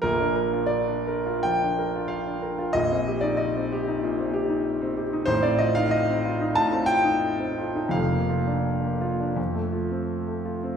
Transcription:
\new Staff \with { instrumentName = "Grand piano" } { \time 4/4 \key bes \major \tempo 4 = 93 << { bes'4 d''4 g''4 f''4 | ees''8. d''16 ees''2~ ees''8 r8 | c''16 d''16 ees''16 f''16 ees''4 a''8 g''4. | f''2.~ f''8 r8 | } \\ { <bes,, bes,>16 d'16 bes'16 f'8 d'16 bes'16 f'16 f16 d'16 bes'16 f'8 d'16 bes'16 f'16 | <bes,, bes,>16 c'16 g'16 ees'8 c'16 g'16 ees'16 bes,16 c'16 g'16 ees'8 c'16 g'16 ees'16 | <a,, a,>16 c'16 f'16 ees'8 c'16 f'16 ees'16 a,16 c'16 f'16 ees'8 c'16 f'16 ees'16 | <f,, f,>16 bes16 f'16 d'8 bes16 f'16 d'16 f,16 a16 f'16 c'8 a16 f'16 c'16 | } >> }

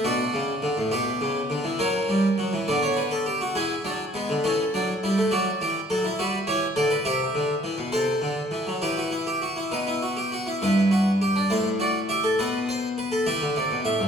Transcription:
<<
  \new Staff \with { instrumentName = "Harpsichord" } { \time 6/8 \key b \minor \tempo 4. = 68 << { fis'4. g'4. | ais'4. d''16 cis''16 b'16 a'16 g'16 fis'16 | gis'4. a'4. | d''4. b'8 cis''8 d''8 |
\key e \minor e''4. c''4. | b'4. b'4. | b'4. c''8 d''8 e''8 | dis''4. e''8 d''8 e''8 | } \\ { d'4. b4. | cis'4. b4. | e'8 d'8 b8 cis'8 d'8 e'8 | fis'8 g'8 a'16 e'16 fis'8 g'8 a'16 b'16 |
g'4. a'4. | g'16 fis'16 e'16 g'16 fis'16 e'16 dis'16 e'16 fis'16 g'16 fis'16 e'16 | e'8 fis'8 g'16 d'16 e'8 fis'8 g'16 a'16 | b'8 c''8 b'16 a'16 g'4. | } >> }
  \new Staff \with { instrumentName = "Harpsichord" } { \clef bass \time 6/8 \key b \minor b,8 cis8 d16 a,16 b,8 cis8 d16 e16 | fis8 g8 fis16 e16 d4. | e8 fis8 gis16 d16 e8 fis8 g16 a16 | fis8 e8 fis8 g8 e8 d8 |
\key e \minor c8 d8 e16 b,16 c8 d8 e16 fis16 | e4. b,4. | g,4. a,4. | b,4. e16 d16 c16 b,16 a,16 g,16 | }
>>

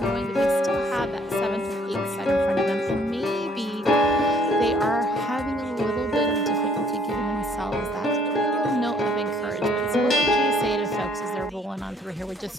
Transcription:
\new Staff \with { instrumentName = "Steel-string acoustic guitar" } { \clef bass \time 12/8 \key e \mixolydian \tempo 4. = 63 << { g8 cis'8 g'4 g4 g8 cis'8 g'4 g4 | <e gis d' gis'>8 d'8 gis'4 gis4 gis8 d'8 gis'4 gis4 | gis8 d'8 gis'4 gis4 gis8 b16 d'16 gis'4 gis4 | } \\ { a,4 r8 e4 r8 a,4 r8 e4 r8 | e,4 r8 e4 r8 e,4 r8 e4 r8 | e,4 r8 e4 r8 e,4 r8 e4 r8 | } >> }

